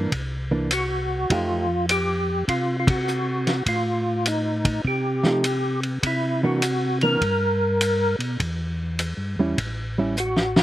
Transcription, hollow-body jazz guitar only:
Already playing: A#3 D4
0.51 E3 A#3 D4
1.31 F3 A3 D#4 G4
5.25 F3 A3 D#4 G4
6.43 E3 A#3 D4
7.03 E3 A#3 D4
9.39 G3 C#4 E4
9.98 G3 C#4 E4

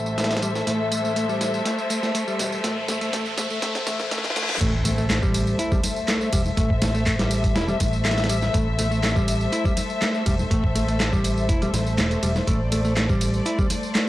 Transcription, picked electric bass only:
Already playing: A1
0.67 A1
2.39 E1
2.64 A1
3.63 E1
3.87 A1
4.12 E1
4.36 E1
4.61 A1
6.33 E1
6.57 A1
7.56 E1
7.80 A1
8.54 A1
10.26 E1
10.51 A1
11.49 E1
11.74 A1
11.98 E1
12.23 E1
12.48 A1

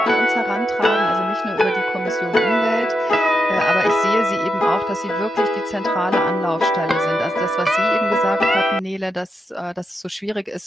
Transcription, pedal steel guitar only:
0.09 B4 F#5
0.85 E5 G#5
1.61 B4 F#5
2.37 B4 E5
3.13 B4 E5
3.25 D#5
3.61 B4 D#5
3.90 B4 E5
6.91 B4 D5
7.67 B4 E5
8.43 E5 G5

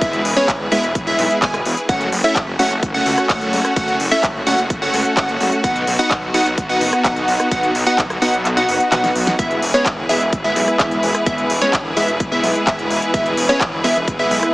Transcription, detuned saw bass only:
0.01 E1
0.25 E1
0.48 E1
0.72 E1
0.83 E1
0.95 E1
1.19 B1
1.42 E1
1.66 E1
1.89 F#1
2.12 F#1
2.36 F#1
2.59 F#1
2.71 F#1
2.83 F#1
3.06 C#2
3.30 F#1
3.53 F#1
3.76 F#1
4.00 F#1
4.23 F#1
4.47 F#1
4.59 F#1
4.70 F#1
4.94 C#2
5.17 F#1
5.41 F#1
5.64 B1
5.87 B1
6.11 B1
6.34 B1
6.46 B1
6.58 B1
6.81 F#1
7.05 B1
7.28 B1
7.51 B1
7.75 B1
7.98 B1
8.22 B1
8.34 B1
8.45 B1
8.69 F#1
8.92 B1
9.15 B1
9.39 E1
9.62 E1
9.86 E1
10.09 E1
10.21 E1
10.33 E1
10.56 B1
10.80 E1
11.03 E1
11.26 E1
11.50 E1
11.73 E1
11.97 E1
12.08 E1
12.20 E1
12.44 B1
12.67 E1
12.90 E1
13.14 E1
13.37 E1
13.61 E1
13.84 E1
13.96 E1
14.08 E1
14.31 B1

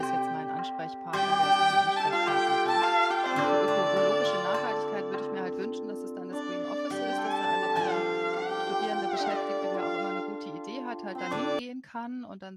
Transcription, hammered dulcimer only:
Already playing: C5 D5
0.01 G4
0.09 G4
0.16 G4
1.13 G4
1.22 G4
1.30 G4
1.37 G4
1.43 G4
1.51 G4
1.58 G4
1.73 G4
2.00 A4
2.13 F4
2.27 G4
2.68 A4
2.82 F4
3.10 G4
3.26 C4
3.32 C4
3.39 D4
6.33 D4
6.91 G4
7.12 C5
7.18 A4
7.62 G4
7.79 F4
8.37 G4
8.42 G4
8.50 G4
8.58 G4
8.67 G4
8.72 G4
8.79 G4
8.92 F4
9.14 F4
9.20 D4
9.62 D4
9.74 F4
11.15 C4
11.31 D4

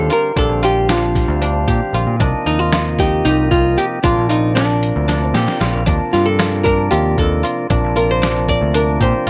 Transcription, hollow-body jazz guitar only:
Already playing: A4
0.13 A#4
0.39 A4
0.65 G4
0.90 F4
2.46 D#4
2.59 F4
3.00 G4
3.25 D#4
3.51 F4
3.78 G4
4.04 F4
4.29 D#4
4.55 D4
5.26 C4
6.13 F4
6.26 A4
6.64 A#4
6.91 G4
7.19 A4
7.97 A#4
8.11 C5
8.49 D5
8.75 A#4
9.02 C5

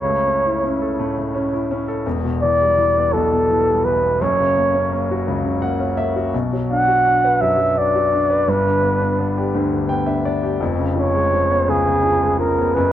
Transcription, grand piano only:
Already playing: C#2 C#3
0.10 A3
0.27 C#4
0.46 E4
0.64 C#4
0.82 A4
0.99 A2 A3
1.18 A3
1.35 C#4
1.53 E4
1.71 C#4
1.88 A4
2.07 E1 E2
2.25 B2
2.44 E3
2.62 G3
2.78 E3
2.97 B3
3.14 B1 B2
3.33 B2
3.49 E3
3.69 G3
3.85 E3
4.02 B3
4.22 F#1 F#2
4.39 C#3
4.57 A#3
4.74 C#4
4.92 A#3
5.11 F#4
5.28 C#2 C#3
5.45 C#3
5.62 A#3 F#5
5.80 C#4
5.97 A#3 E5
6.16 F#4
6.34 B1 B2
6.53 F#3
6.71 D4
6.87 F#4
7.07 D4
7.24 B4
7.41 F#2 F#3
7.57 F#3
7.76 D4
7.95 F#4
8.12 D4
8.30 B4
8.47 G1 G2
8.65 D3
8.82 B3
9.01 D4
9.19 B3
9.37 G4
9.54 D2 D3
9.73 D3
9.89 B3 G5
10.07 D4 E5
10.26 B3 D5
10.43 G4
10.60 F1 F2
10.79 C#3
10.96 F3
11.15 G#3
11.33 F3
11.50 B3
11.68 C#2 C#3
11.86 C#3
12.04 F3
12.22 G#3
12.39 F3
12.58 B3
12.76 F#1 F#2

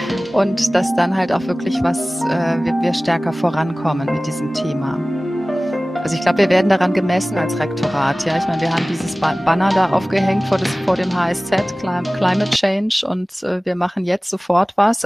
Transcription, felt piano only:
0.10 A#4
0.33 D#5
0.80 G5
1.75 F5
1.97 D#5
2.21 A#5
2.68 G5
4.08 C5
4.55 D#5
5.49 D5
5.73 C5
5.95 F5
6.42 D5
7.36 C5
7.61 A#4
7.83 D#5
8.30 G5
9.25 F5
9.47 D#5
9.71 A#5
10.18 G5
11.58 C5
12.05 D#5

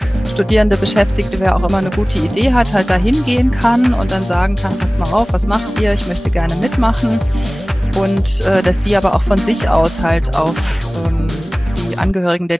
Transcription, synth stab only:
0.14 G3 A#3 D4
0.86 G3 A#3 D4
1.58 G3 A#3 F4
1.69 G3 A#3 D4
1.82 G3 A#3 D4
2.30 G3 A#3 D4
2.78 G3 A#3 D4
3.50 G3 A#3 D4
3.98 G3 A#3 D4
4.70 G3 A#3 D4
5.42 G3 A#3 F4
5.66 G3 A#3 D4
6.62 G3 A#3 D4
7.34 G3 A#3 D4
7.82 G3 A#3 D4
8.54 G3 A#3 D4
9.26 G3 A#3 F4
9.37 G3 A#3 D4
9.50 G3 A#3 D4
9.98 G3 A#3 D4
10.46 G3 A#3 D4
11.18 G3 A#3 D4
11.66 G3 A#3 D4

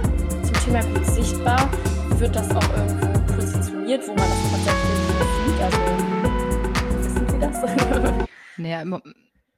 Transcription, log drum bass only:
0.04 D2
0.44 D2
0.69 E2
0.95 D2
1.08 D2
1.21 E2
1.47 E2
1.86 D2
2.11 F2
2.51 F2
2.77 F#2
3.02 F2
3.15 F2
3.28 F#2
3.54 F2
4.18 F#2
4.44 F#2
4.83 E2
5.09 C#2
5.47 C#2
6.25 G#1
6.51 G#1
6.90 A1
7.16 G#1
7.94 A1
8.06 G#1

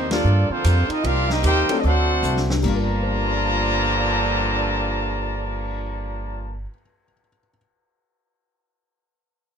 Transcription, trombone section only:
Already playing: D#3 G3 C4
0.10 F3 A#3 D4
0.50 D3 F3 C4
0.88 D#4
1.04 F4
1.29 G3 A#3 D#4
1.42 A#3 D#4 G4
1.85 A3 C4 F#4
2.63 G2 D3 F3 A#3

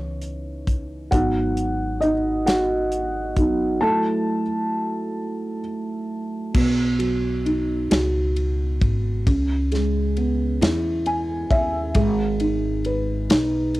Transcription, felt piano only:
Already playing: E3 B3 C#4 D#4 C#5
1.11 F#3 B3 D#4 F#4 F#5
2.00 D#4 D#5
2.46 F#4 F#5
3.37 F#3 B3 D#4
3.81 F#3 A3 E4 A4 A5
6.54 B2
6.99 F#3
7.46 D#4
7.90 F#4
9.27 C#3
9.72 G#3
10.17 B3
10.62 E4
11.07 G#5
11.50 E5
11.96 G#3
12.41 D#4
12.86 B4
13.30 D#4

